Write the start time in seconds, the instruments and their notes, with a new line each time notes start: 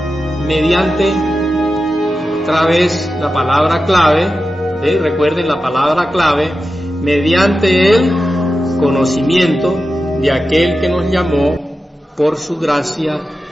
Already playing: sub bass C#2, ambient pad C#3 D#4, synth drone F3 C4, synth texture D#5 D#6
0.03 ambient pad G#4 G#5
2.04 sub bass F#2
2.31 ambient pad F#5
3.69 ambient pad A#4
5.68 sub bass F2, synth drone F3 C4, ambient pad F3
6.04 ambient pad C4
7.16 ambient pad G#4
7.29 ambient pad G4 D#5
9.28 sub bass D#2, ambient pad D#3
9.77 vibraphone C4
10.68 vibraphone F3 D#4
10.96 ambient pad F4